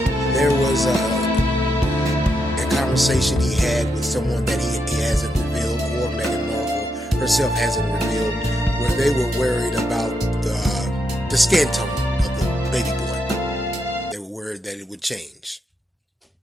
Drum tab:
CC |----------------|x---------------|----------------|----------------|
RD |x-x-x-x-x-x-----|----------------|----------------|----------------|
HH |----------------|--x-x-x-x-x-x-x-|x-x-x-x-x-x-x-x-|x-x-x-x-x-x-x-x-|
SD |----o----o--o---|----r-------r---|----r-------r---|----r----r--r---|
T1 |-------------o--|----------------|----------------|----------------|
T2 |--------------o-|----------------|----------------|----------------|
FT |---------------o|----------------|----------------|----------------|
BD |o-----o-o-o-----|o------oo-------|o------oo-------|o------oo-------|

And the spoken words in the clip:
there was a, a conversation he had with someone that he, he hasn't revealed, or Meghan Markle herself hasn't revealed, where they were worried about the, the skin tone of the baby boy. They were worried that it would change.